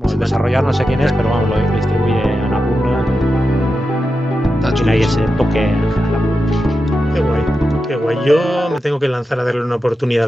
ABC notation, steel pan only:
X:1
M:4/4
L:1/16
Q:1/4=109
K:G
V:1 name="Steel pan"
F z G z A G z F G z A z G F z G | E z G z B G z E G z B z G E z G | E z ^G z A G z E G z A z G E z G | E z F z A F z E F z E ^c d E f A |]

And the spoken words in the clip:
el desarrollador no sé quién es, pero vamos, lo, distribuye Anapurna y, y bueno, tiene ahí ese toque Anapurna. Qué guay, qué guay. Yo me tengo que lanzar a darle una oportunidad.